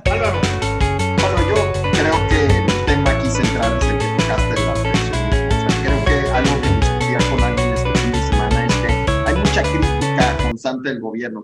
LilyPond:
<<
  \new Staff \with { instrumentName = "Clean electric guitar" } { \time 4/4 \key fis \minor \tempo 4 = 160 <fis' cis''>8. <d' b'>16 <a fis'>8 <cis' a'>8 <cis' gis'>8 <cis' a'>8 <fis' b'>8 <d' b'>8 | <fis' cis''>8. <d' b'>16 <a fis'>8 <cis' a'>8 <cis' gis'>8 <cis' a'>8 <fis' b'>8 <cis' a'>8 | <e' cis''>8. <d' b'>16 <cis' a'>8 <e' cis''>8 <cis' gis'>8 <cis' a'>8 <e' b'>8 <d' b'>8 | <e' cis''>8. <cis' a'>16 <a fis'>8 <gis e'>8 <cis' gis'>8 <cis' a'>8 <a fis'>8 <gis e'>8 |
<fis' cis''>8. <d' b'>16 <b fis'>8 <cis' a'>8 <b gis'>8 <cis' a'>8 <d' b'>8 <d' b'>8 | <fis' cis''>8. <d' b'>16 <b fis'>8 <cis' a'>8 <b gis'>8 <cis' a'>8 <d' b'>8 <cis' a'>8 | <e' cis''>8. <d' b'>16 <b gis'>8 <d' b'>8 <b gis'>8 <cis' a'>8 <e' b'>8 <d' b'>8 | }
  \new Staff \with { instrumentName = "Fingered electric bass" } { \clef bass \time 4/4 \key fis \minor fis,,8 fis,,8 fis,,8 gis,,8 fis,,8 fis,8 fis,,8 fis,,8 | fis,,8 fis,,8 fis,,8 gis,,8 fis,,8 fis,8 fis,,8 fis,,8 | a,,8 a,,8 a,,8 b,,8 a,,8 a,8 a,,8 a,,8 | a,,8 a,,8 a,,8 b,,8 a,,8 a,8 a,,8 a,,8 |
b,,8 b,,8 b,,8 cis,8 b,,8 b,8 b,,8 b,,8 | b,,8 b,,8 b,,8 cis,8 b,,8 b,8 b,,8 b,,8 | cis,8 cis,8 cis,8 d,8 cis,8 cis8 cis,8 cis,8 | }
  \new DrumStaff \with { instrumentName = "Drums" } \drummode { \time 4/4 <hh bd>8 hh8 <hh sn>8 hh8 <hh bd>8 hh8 <hh sn>8 <hh bd>8 | hh8 hh8 <hh sn>8 hh8 <hh bd>8 <hh bd>8 <hh sn>8 <hh bd>8 | <hh bd>8 hh8 <hh sn>8 hh8 <hh bd>8 hh8 <hh sn>8 <hh bd>8 | hh8 hh8 <hh sn>8 hh8 <hh bd>8 <hh bd>8 <hh sn>8 <hho bd>8 |
<hh bd>8 hh8 <hh sn>8 hh8 <hh bd>8 hh8 <hh sn>8 <hh bd>8 | hh8 hh8 <hh sn>8 hh8 <hh bd>8 <hh bd>8 <hh sn>8 <hh bd>8 | <hh bd>8 hh8 <hh sn>8 hh8 <hh bd>8 hh8 <hh sn>8 <hh bd>8 | }
>>